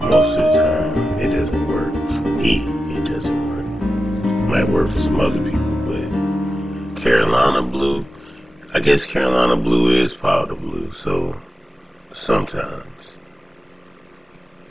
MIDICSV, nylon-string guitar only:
0, 0, Header, 1, 2, 480
1, 0, Start_track
1, 0, Key_signature, -3, "major"
1, 0, Tempo, 572519
1, 1279, Time_signature, 4, 2, 24, 8
1, 10209, End_track
2, 0, Start_track
2, 0, Title_t, "Nylon-string guitar"
2, 0, Program_c, 0, 24
2, 0, Note_on_c, 0, 46, 52
2, 82, Note_on_c, 0, 58, 46
2, 87, Note_on_c, 0, 62, 51
2, 91, Note_on_c, 0, 67, 49
2, 299, Note_off_c, 0, 46, 0
2, 308, Note_off_c, 0, 58, 0
2, 310, Note_off_c, 0, 62, 0
2, 312, Note_off_c, 0, 67, 0
2, 319, Note_on_c, 0, 51, 58
2, 448, Note_on_c, 0, 58, 64
2, 454, Note_on_c, 0, 67, 81
2, 765, Note_off_c, 0, 58, 0
2, 769, Note_off_c, 0, 67, 0
2, 775, Note_off_c, 0, 51, 0
2, 798, Note_on_c, 0, 46, 58
2, 804, Note_on_c, 0, 62, 54
2, 805, Note_on_c, 0, 58, 56
2, 807, Note_on_c, 0, 67, 64
2, 942, Note_off_c, 0, 58, 0
2, 943, Note_off_c, 0, 62, 0
2, 943, Note_off_c, 0, 67, 0
2, 1029, Note_on_c, 0, 58, 54
2, 1032, Note_on_c, 0, 62, 55
2, 1038, Note_on_c, 0, 67, 65
2, 1189, Note_off_c, 0, 58, 0
2, 1190, Note_off_c, 0, 62, 0
2, 1192, Note_off_c, 0, 67, 0
2, 1254, Note_off_c, 0, 46, 0
2, 1277, Note_on_c, 0, 51, 49
2, 1279, Note_on_c, 0, 58, 54
2, 1280, Note_on_c, 0, 62, 52
2, 1283, Note_on_c, 0, 67, 61
2, 1359, Note_off_c, 0, 58, 0
2, 1361, Note_off_c, 0, 62, 0
2, 1361, Note_off_c, 0, 67, 0
2, 1409, Note_on_c, 0, 58, 55
2, 1412, Note_on_c, 0, 62, 55
2, 1418, Note_on_c, 0, 67, 61
2, 1604, Note_off_c, 0, 58, 0
2, 1606, Note_off_c, 0, 62, 0
2, 1608, Note_off_c, 0, 67, 0
2, 1627, Note_on_c, 0, 58, 56
2, 1633, Note_on_c, 0, 62, 61
2, 1634, Note_on_c, 0, 67, 60
2, 1732, Note_off_c, 0, 51, 0
2, 1758, Note_on_c, 0, 46, 51
2, 1833, Note_off_c, 0, 58, 0
2, 1834, Note_off_c, 0, 62, 0
2, 1837, Note_off_c, 0, 67, 0
2, 1883, Note_on_c, 0, 58, 58
2, 1887, Note_on_c, 0, 62, 60
2, 1891, Note_on_c, 0, 67, 69
2, 1961, Note_off_c, 0, 58, 0
2, 1963, Note_off_c, 0, 62, 0
2, 1965, Note_off_c, 0, 67, 0
2, 1989, Note_on_c, 0, 58, 50
2, 1994, Note_on_c, 0, 62, 50
2, 1995, Note_on_c, 0, 67, 56
2, 2212, Note_off_c, 0, 46, 0
2, 2236, Note_on_c, 0, 51, 57
2, 2301, Note_off_c, 0, 58, 0
2, 2302, Note_off_c, 0, 62, 0
2, 2304, Note_off_c, 0, 67, 0
2, 2467, Note_on_c, 0, 58, 50
2, 2472, Note_on_c, 0, 62, 52
2, 2474, Note_on_c, 0, 67, 63
2, 2612, Note_off_c, 0, 58, 0
2, 2613, Note_off_c, 0, 62, 0
2, 2615, Note_off_c, 0, 67, 0
2, 2690, Note_off_c, 0, 51, 0
2, 2715, Note_on_c, 0, 46, 55
2, 2717, Note_on_c, 0, 62, 51
2, 2718, Note_on_c, 0, 58, 57
2, 2723, Note_on_c, 0, 67, 63
2, 3155, Note_off_c, 0, 58, 0
2, 3157, Note_off_c, 0, 62, 0
2, 3158, Note_off_c, 0, 67, 0
2, 3171, Note_off_c, 0, 46, 0
2, 3191, Note_on_c, 0, 55, 56
2, 3192, Note_on_c, 0, 45, 46
2, 3194, Note_on_c, 0, 60, 48
2, 3198, Note_on_c, 0, 63, 50
2, 3513, Note_off_c, 0, 55, 0
2, 3513, Note_off_c, 0, 60, 0
2, 3517, Note_off_c, 0, 63, 0
2, 3548, Note_on_c, 0, 55, 62
2, 3553, Note_on_c, 0, 60, 59
2, 3554, Note_on_c, 0, 63, 60
2, 3648, Note_off_c, 0, 45, 0
2, 3674, Note_on_c, 0, 45, 48
2, 3752, Note_off_c, 0, 55, 0
2, 3753, Note_off_c, 0, 60, 0
2, 3755, Note_off_c, 0, 63, 0
2, 3803, Note_on_c, 0, 55, 55
2, 3807, Note_on_c, 0, 60, 61
2, 3813, Note_on_c, 0, 63, 59
2, 3879, Note_off_c, 0, 55, 0
2, 3882, Note_off_c, 0, 60, 0
2, 3883, Note_off_c, 0, 63, 0
2, 3913, Note_on_c, 0, 55, 52
2, 3918, Note_on_c, 0, 60, 44
2, 3923, Note_on_c, 0, 63, 53
2, 4067, Note_off_c, 0, 55, 0
2, 4070, Note_off_c, 0, 60, 0
2, 4072, Note_off_c, 0, 63, 0
2, 4129, Note_off_c, 0, 45, 0
2, 4159, Note_on_c, 0, 50, 52
2, 4159, Note_on_c, 0, 54, 51
2, 4163, Note_on_c, 0, 60, 55
2, 4163, Note_on_c, 0, 63, 64
2, 4356, Note_off_c, 0, 54, 0
2, 4358, Note_off_c, 0, 60, 0
2, 4359, Note_off_c, 0, 63, 0
2, 4387, Note_on_c, 0, 54, 58
2, 4391, Note_on_c, 0, 60, 50
2, 4396, Note_on_c, 0, 63, 64
2, 4591, Note_off_c, 0, 54, 0
2, 4594, Note_off_c, 0, 60, 0
2, 4594, Note_off_c, 0, 63, 0
2, 4612, Note_off_c, 0, 50, 0
2, 4635, Note_on_c, 0, 45, 54
2, 4638, Note_on_c, 0, 54, 54
2, 4643, Note_on_c, 0, 60, 47
2, 4643, Note_on_c, 0, 63, 54
2, 5077, Note_off_c, 0, 54, 0
2, 5078, Note_off_c, 0, 60, 0
2, 5080, Note_off_c, 0, 63, 0
2, 5091, Note_off_c, 0, 45, 0
2, 5096, Note_on_c, 0, 51, 49
2, 5118, Note_on_c, 0, 55, 49
2, 5134, Note_on_c, 0, 58, 53
2, 5148, Note_on_c, 0, 62, 51
2, 8285, Note_off_c, 0, 51, 0
2, 8296, Note_off_c, 0, 55, 0
2, 8304, Note_off_c, 0, 58, 0
2, 8311, Note_off_c, 0, 62, 0
2, 10209, End_track
0, 0, End_of_file